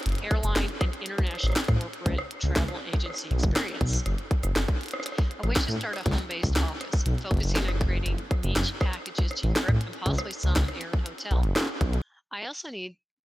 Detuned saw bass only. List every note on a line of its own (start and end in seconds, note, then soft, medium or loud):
0.06 0.14 F#1 loud
0.43 0.51 F#1 loud
0.56 0.64 F#1 medium
1.43 1.51 A1 loud
1.68 1.76 A2 medium
2.06 2.14 C#2 loud
2.43 2.51 C#2 loud
2.56 2.64 C#2 medium
3.31 3.45 B1 loud
3.43 3.51 F#1 medium
3.81 3.97 B1 loud
4.06 4.14 F#1 loud
4.43 4.51 F#1 loud
4.56 4.64 F#1 medium
5.43 5.51 A1 loud
5.68 5.76 A2 loud
6.06 6.14 C#2 loud
6.43 6.51 C#2 loud
6.56 6.64 C#2 medium
7.06 7.14 B1 medium
7.31 7.39 F#1 loud
7.43 7.99 F#1 loud
8.06 8.14 F#1 medium
8.43 8.51 F#1 loud
8.56 8.64 F#1 medium
9.43 9.51 A1 medium
9.68 9.76 A2 loud
10.06 10.14 C#2 loud
10.43 10.51 C#2 loud
10.56 10.64 C#2 medium
11.31 11.45 B1 loud
11.43 11.51 F#1 loud
11.81 11.97 B1 loud